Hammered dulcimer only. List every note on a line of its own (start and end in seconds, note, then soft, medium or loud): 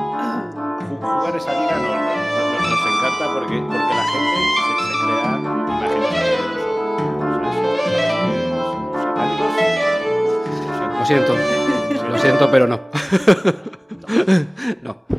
0.12 0.23 A3 medium
0.12 0.24 D4 medium
0.12 0.25 F4 medium
0.55 0.68 A3 medium
0.55 0.68 D4 medium
0.55 0.69 F4 medium
1.01 1.13 A3 medium
1.01 1.13 C4 medium
1.01 1.14 E4 medium
1.45 1.57 A3 medium
1.45 1.58 C4 medium
1.45 1.58 E4 medium
1.90 2.02 A3 medium
1.90 2.02 D4 medium
1.90 2.03 F4 medium
2.35 2.46 A3 medium
2.35 2.47 D4 medium
2.35 2.47 F4 medium
2.80 3.21 G#3 medium
2.80 2.91 B3 medium
2.80 2.92 E4 medium
3.23 3.52 G#3 medium
3.23 3.35 B3 medium
3.23 3.36 E4 medium
3.68 3.80 A3 medium
3.68 3.80 D4 medium
3.68 3.81 F4 medium
4.12 4.23 A3 medium
4.12 4.24 D4 medium
4.12 4.24 F4 medium
4.56 4.67 A3 medium
4.56 4.68 D4 medium
4.56 4.68 F4 medium
4.99 5.11 A3 medium
4.99 5.12 D4 medium
4.99 5.12 E4 medium
5.44 5.55 A3 loud
5.44 5.56 D4 medium
5.44 5.56 F4 medium
5.88 5.99 A3 medium
5.88 6.00 D4 medium
5.88 6.00 F4 medium
6.31 6.74 G#3 medium
6.31 6.43 B3 medium
6.31 6.44 E4 medium
6.75 7.03 G#3 medium
6.75 6.87 B3 soft
6.75 6.88 E4 medium
7.19 7.30 A3 medium
7.19 7.31 D4 medium
7.19 7.31 F4 loud
7.62 7.74 A3 medium
7.62 7.74 D4 medium
7.62 7.75 F4 medium
8.07 8.18 A3 medium
8.07 8.18 C4 medium
8.07 8.19 E4 medium
8.50 8.61 A3 medium
8.50 8.62 C4 medium
8.50 8.62 E4 medium
8.93 9.05 A3 medium
8.93 9.05 D4 medium
8.93 9.05 F4 loud
9.37 9.48 A3 medium
9.37 9.49 D4 medium
9.37 9.49 F4 medium
9.80 10.22 G#3 medium
9.80 9.92 B3 medium
9.80 9.93 E4 medium
10.23 10.51 G#3 medium
10.23 10.35 B3 medium
10.23 10.36 E4 medium
10.67 10.78 A3 medium
10.67 10.79 D4 medium
10.67 10.79 F4 loud
11.10 11.22 A3 medium
11.10 11.22 D4 medium
11.10 11.22 F4 medium
11.54 11.65 A3 medium
11.54 11.65 D4 medium
11.54 11.66 F4 medium
11.96 12.08 A3 medium
11.96 12.08 D4 medium
11.96 12.09 F4 medium
12.19 12.39 A3 medium
12.19 12.39 D4 medium
12.19 12.39 F4 loud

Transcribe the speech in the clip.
Ju- jugar esa liga no, no- no- no- nos encanta porque, porque la gente se, se crea imágenes que no son. O sea, si os pensabais que somos satánicos, eh, lo siento. Lo siento, Siento. lo siento, pero no. no.